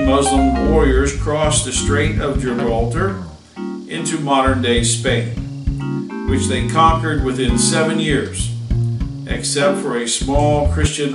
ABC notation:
X:1
M:4/4
L:1/8
Q:"Swing" 1/4=198
K:Ab
V:1 name="Hollow-body jazz guitar"
e g f2 z4 | z8 | z8 | z8 |
z8 | z8 | z8 | z8 |
z8 |]
V:2 name="Vibraphone"
z3 [A,C=DFB] z4 | z3 [G,B,DEF] z4 | [A,B,CE_G] z6 [=G,B,DEF] | z2 [G,B,DEF] z4 z |
z6 [G,B,DEF] z | [=A,_CD_FG] [_A,B,=CE_G]4 z3 | z [A,B,CE_G]2 [A,B,CEF] z4 | z6 z [G,B,DFG] |
z6 z [A,CE] |]
V:3 name="Upright bass" clef=bass
E,,2 C,,2 B,,,2 (3=D,, B,,, A,,, | z B,, A,, _G,, =G,, A,, C, D, | (3C, D, C, B,, A,, _G,, E,, z2 | z4 z G,,2 B,,- |
B,, B,,2 D,2 D,2 z | z _G,,2 B,,2 B,,2 C,- | C, C,2 z2 _G,,2 B,,- | B,, B,,2 D,2 D,2 z |
z3 C, B,, D,, =E,, G,, |]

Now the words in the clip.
Muslim warriors crossed the Strait of Gibraltar into modern day Spain, which they conquered within seven years, except for a small Christian